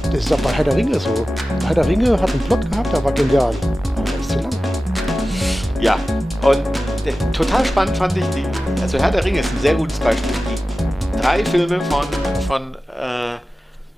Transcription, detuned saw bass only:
X:1
M:4/4
L:1/16
Q:"Swing 16ths" 1/4=134
K:F#m
V:1 name="Detuned saw bass" clef=bass
F,,,4- F,,, z3 F,,2 C,,4- C,, z | F,,,4- F,,, z3 G,,,6- G,,, z | F,,,4- F,,, z3 F,,2 C,,2 E,,, z E,,, z | F,,,4- F,,, z3 G,,,6- G,,, z |
F,,,4- F,,, z3 F,,2 C,,4- C,, z | F,,,4- F,,, z3 G,,,6- G,,, z | F,,,4- F,,, z4 z E,,, G,,, G,,,3 z |]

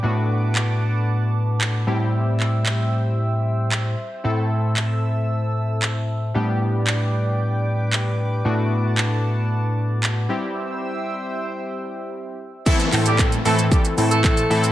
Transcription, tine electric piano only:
X:1
M:4/4
L:1/8
Q:1/4=114
K:Ador
V:1 name="Tine electric piano" clef=bass
A,,6- A,, A,,- | A,,6- A,, z | A,,8 | A,,8 |
A,,6- A,, z | z8 | z A,,2 A,, z A,,2 A,, |]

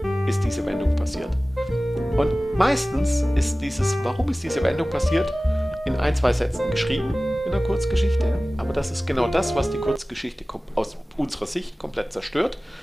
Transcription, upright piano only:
X:1
M:3/4
L:1/8
Q:"Swing" 1/4=144
K:Cdor
V:1 name="Upright piano"
z3 [B,EAd] z [F,B,EA] | z3 [G,B,CF]3 | z3 [B,DAd]3 | z3 [B,DGc]3 |
z4 [G,CFB] z | z [F,B,EA]3 z2 | z3 [B,EAd] z [CFBc]- | [K:Fdor] [CFBc]2 z [EAdf] z [D,Gce] |]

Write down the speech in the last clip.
ist diese Wendung passiert. Und meistens ist dieses, warum ist diese Wendung passiert, in ein, zwei Sätzen geschrieben in der Kurzgeschichte, aber das ist genau das, was die Kurzgeschichte aus unserer Sicht komplett zerstört.